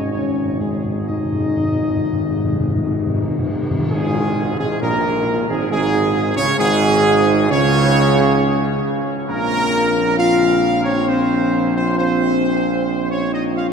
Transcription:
Already playing: tuba G#1, french horn section C#4
0.05 timpani G#2
0.11 timpani G#2, trombone section C#3 G#3, french horn section C#4, trumpet section C#5
0.21 timpani G#2
0.28 timpani G#2
0.37 timpani G#2
0.45 timpani G#2
0.52 timpani G#2
0.59 timpani G#2, french horn section G#3, trumpet section G#4
0.69 timpani G#2
0.76 timpani G#2
0.85 timpani G#2
0.92 timpani G#2
1.01 timpani G#2
1.08 timpani G#2, trombone section C#3 G#3, french horn section D#4, trumpet section D#5
1.17 timpani G#2
1.24 timpani G#2
1.32 timpani G#2
1.40 timpani G#2
1.49 timpani G#2
1.57 timpani G#2
1.64 timpani G#2
1.72 timpani G#2
1.80 timpani G#2
1.88 timpani G#2
1.96 timpani G#2
2.05 timpani G#2
2.13 timpani G#2
2.21 timpani G#2
2.29 timpani G#2
2.37 timpani G#2
2.45 timpani G#2
2.52 timpani G#2
2.60 timpani G#2
2.68 timpani G#2
2.76 timpani G#2
2.84 timpani G#2
2.91 timpani G#2
2.99 timpani G#2
3.06 timpani G#2
3.14 timpani G#2
3.22 timpani G#2
3.30 timpani G#2
3.39 timpani G#2
3.46 timpani G#2
3.54 timpani G#2
3.62 timpani G#2
3.71 timpani G#2
3.79 timpani G#2
3.91 tuba G#1, trombone section G#2, timpani C#3, french horn section G#3, trumpet section G#4, tam-tam
4.58 tuba G#1, trombone section G#2, french horn section G#3, trumpet section G#4
4.81 tuba A#1, trombone section A#2, french horn section A#3, trumpet section A#4
5.48 tuba G#1, trombone section G#2, french horn section G#3, trumpet section G#4
5.70 tuba G#1, trombone section G#2, french horn section G#3, trumpet section G#4
6.35 tuba C#2, trombone section C#3, french horn section C#4, trumpet section C#5
6.58 tuba G#1, trombone section G#2, french horn section G#3, trumpet section G#4
7.49 tuba C#2, trombone section C#3, french horn section C#4, trumpet section C#5
9.28 tuba A#1, trombone section F3 C4, french horn section A#3, trumpet section A#4
10.17 french horn section F4, trumpet section F5
10.84 french horn section C#4, trumpet section C#5
11.07 french horn section C4, trumpet section C5
11.75 french horn section C4, trumpet section C5
11.97 french horn section C4, trumpet section C5
13.10 french horn section C#4, trumpet section C#5
13.33 french horn section D#4, trumpet section D#5
13.54 french horn section F4, trumpet section F5

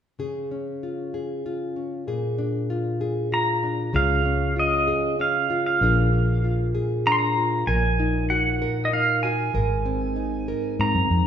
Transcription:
0.19 nylon-string guitar C#3 G#4
0.51 nylon-string guitar C#4
0.83 nylon-string guitar F4
1.14 nylon-string guitar G#4
1.46 nylon-string guitar F4
1.76 nylon-string guitar C#4
2.07 nylon-string guitar A#2 G#4
2.38 nylon-string guitar D4
2.70 nylon-string guitar F4
3.01 nylon-string guitar G#4
3.32 nylon-string guitar F4, pedal steel guitar A#5
3.63 nylon-string guitar D4
3.93 fingered electric bass C#2, nylon-string guitar C#3 G#3 C#4 F4 G#4, pedal steel guitar F5
4.25 nylon-string guitar C#4
4.56 nylon-string guitar F4, pedal steel guitar D#5
4.88 nylon-string guitar G#4
5.19 nylon-string guitar C#4, pedal steel guitar F5
5.50 nylon-string guitar F4
5.66 pedal steel guitar F5
5.81 fingered electric bass A#1, nylon-string guitar A#2 A#3 D4 F4 G#4
6.13 nylon-string guitar D4
6.44 nylon-string guitar F4
6.75 nylon-string guitar G#4
7.06 nylon-string guitar D4, pedal steel guitar A#5
7.12 pedal steel guitar C6
7.19 pedal steel guitar A#5
7.37 nylon-string guitar F4
7.67 fingered electric bass A#1, nylon-string guitar A#2 A#4, pedal steel guitar G#5
8.00 nylon-string guitar D#4
8.30 nylon-string guitar F#4, pedal steel guitar F#5
8.62 nylon-string guitar A#4
8.85 pedal steel guitar D#5
8.93 nylon-string guitar D#4, pedal steel guitar F5
9.23 nylon-string guitar F#4, pedal steel guitar G#5
9.54 fingered electric bass G#1, nylon-string guitar G#2 A#4
9.86 nylon-string guitar C4
10.16 nylon-string guitar D#4
10.48 nylon-string guitar A#4
10.79 fingered electric bass G#2, nylon-string guitar C4, pedal steel guitar A#5
10.95 fingered electric bass F#2
11.10 fingered electric bass F2, nylon-string guitar D#4

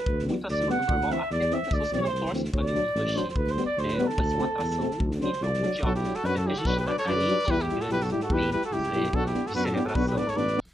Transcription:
Already playing: flugelhorn B4
0.06 tuba D2, kick
0.19 snare
0.27 trombone G3, euphonium B3, snare
0.48 tuba D2, flugelhorn D5, snare
0.60 snare
0.68 trombone G3, euphonium B3, flugelhorn F#5, snare
0.81 snare
0.89 tuba D2, kick
1.01 snare
1.10 trombone E3, euphonium C4, flugelhorn E5, snare
1.31 tuba E2, flugelhorn D5, snare
1.41 snare
1.50 trombone E3, euphonium C4, flugelhorn E5, snare
1.63 snare
1.71 tuba D2, flugelhorn D5, kick
1.82 snare
1.92 tuba B1, trombone E3, euphonium C4, flugelhorn C5, snare
2.04 snare
2.12 tuba C2, snare
2.26 snare
2.32 tuba D2, trombone E3, euphonium C4, snare
2.45 snare
2.53 tuba D2, flugelhorn D5, kick
2.66 snare
2.73 trombone F#3, euphonium D4, snare
2.94 tuba A1, snare
3.07 snare
3.15 trombone F#3, euphonium D4, flugelhorn C5, snare
3.29 flugelhorn C5, snare
3.35 tuba D2, flugelhorn B4, kick
3.47 flugelhorn C5, snare
3.57 trombone G3, euphonium B3, snare
3.66 flugelhorn D5
3.77 tuba D2, flugelhorn C5, snare
3.88 snare
3.94 trombone G3, euphonium B3, flugelhorn B4, snare
4.07 flugelhorn A4, snare
4.18 tuba D2, kick
4.29 snare
4.39 trombone A3, euphonium C4, snare
4.59 tuba E2, snare
4.70 snare
4.80 trombone A3, euphonium C4, snare
4.91 snare
5.00 tuba D2, kick
5.11 snare
5.21 trombone F#3, euphonium D4, flugelhorn C5, snare
5.33 snare
5.41 tuba C2, flugelhorn D5, snare
5.54 snare
5.62 trombone F#3, euphonium D4, snare
5.75 snare
5.82 tuba B1, trombone F#3, euphonium D4, flugelhorn F#4, trumpet A4, kick
5.95 flugelhorn E4, trumpet G4, snare
6.04 trombone F#3, euphonium D4, snare
6.14 flugelhorn F#4, trumpet A4, snare
6.23 tuba F#2, trombone F#3, euphonium D4, flugelhorn F#4, trumpet B4, snare
6.35 flugelhorn F#4, trumpet A4, snare
6.45 trombone F#3, euphonium D4, flugelhorn E4, trumpet G4
6.56 flugelhorn F#4, trumpet A4, snare
6.64 tuba B1, trombone F#3, euphonium D4, flugelhorn F#4, trumpet B4, kick
6.76 flugelhorn G4, trumpet B4, snare
6.85 trombone F#3, euphonium D4, flugelhorn B4, trumpet D5, snare
6.97 flugelhorn A4, trumpet C#5, snare
7.06 tuba F#2, trombone F#3, euphonium D4, flugelhorn B4, trumpet D5, snare
7.19 snare
7.27 trombone F#3, euphonium D4, snare
7.39 snare
7.46 tuba E2, trombone G3, euphonium E4, flugelhorn G4, kick
7.51 trumpet B4
7.59 flugelhorn E4, trumpet G4, snare
7.69 trombone G3, euphonium E4, snare
7.80 flugelhorn F#4, trumpet A4, snare
7.89 tuba B1, trombone G3, euphonium E4, flugelhorn G4, trumpet B4, snare
8.00 trumpet A4, snare
8.04 flugelhorn F#4
8.08 trombone G3, euphonium E4, flugelhorn E4, trumpet G4, snare
8.20 flugelhorn F#4, trumpet A4, snare
8.30 tuba E2, trombone G3, euphonium E4, flugelhorn G4, trumpet B4, kick
8.41 snare
8.51 trombone G3, euphonium E4, flugelhorn G4, trumpet B4, snare
8.62 flugelhorn F#4, trumpet A4, snare
8.71 tuba C#2, trombone G3, euphonium E4, flugelhorn E4, trumpet G4, snare
8.83 snare
8.91 tuba B1, euphonium E4, snare
8.95 trombone G3
9.04 snare
9.12 tuba B1, trombone B3, euphonium D4, flugelhorn F#4, trumpet A4, kick
9.26 flugelhorn E4, trumpet G4, snare
9.34 trombone B3, euphonium D4, snare
9.46 flugelhorn F#4, trumpet A4, snare
9.54 tuba F#2, trombone B3, euphonium D4, flugelhorn F#4, trumpet B4, snare
9.65 flugelhorn F#4, trumpet A4, snare
9.74 trombone B3, euphonium D4, flugelhorn E4, trumpet G4, snare
9.86 flugelhorn F#4, trumpet A4, snare
9.95 tuba B1, trombone B3, euphonium D4, flugelhorn F#4, trumpet B4, kick
10.07 flugelhorn G4, trumpet B4, snare
10.15 trombone B3, euphonium D4, flugelhorn B4, trumpet D5, snare
10.27 flugelhorn A4, trumpet C#5, snare
10.36 tuba A1, trombone B3, euphonium D4, flugelhorn B4, trumpet D5, snare
10.47 snare
10.55 trombone B3, euphonium D4

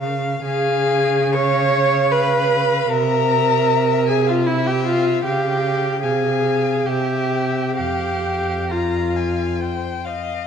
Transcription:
Already playing: cello C#3, violin F5
0.44 cello C#3, viola G#4, violin F5 G#5
1.32 viola C#5, violin F5 C#6
2.11 viola B4, violin F5 B5
2.89 cello C3, viola A#4, violin E5 A#5
4.08 viola G#4, violin G#5
4.27 viola F4, violin F5
4.47 viola E4, violin E5
4.66 viola G4, violin G5
4.84 viola F4, violin F5
5.24 cello C#3, viola G4, violin F5 G5
6.03 cello C3, viola G#4, violin F5 G#5
6.86 cello C3, viola G4, violin E5 G5
7.77 cello F2, viola G4, violin F5 G5
8.70 viola F4, violin F5 A#5
9.15 violin G#5
9.61 violin C5 G5
10.05 violin D#5 F5

